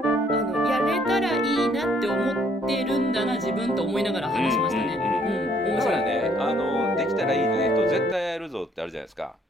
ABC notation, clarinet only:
X:1
M:4/4
L:1/16
Q:1/4=119
K:F
V:1 name="Clarinet"
D2 D2 D2 D2 D2 D2 D2 D2 | C2 C2 C3 D C2 B,2 C D C D | z8 c4 d4 | c4 B4 A8 |]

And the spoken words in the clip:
あの、やれたらいいなって思ってるんだな、自分と思いながら話しましたね。ううん。だからね、あの、できたらいいねと絶対やるぞってあるじゃないですか。